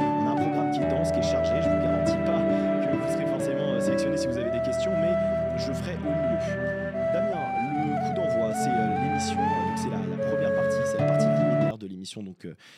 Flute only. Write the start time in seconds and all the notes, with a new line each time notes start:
Already playing: A5
0.37 F#5
0.44 G5
0.52 F#5
0.78 E5
3.39 C#5
4.32 E5
6.05 E5
6.48 D5
6.93 E5
7.33 G5
7.75 F#5
7.83 G5
7.88 F#5
7.97 E5 F#5
8.13 E5
8.54 F#5
8.96 G5
9.35 A5
10.18 C#5
11.00 E5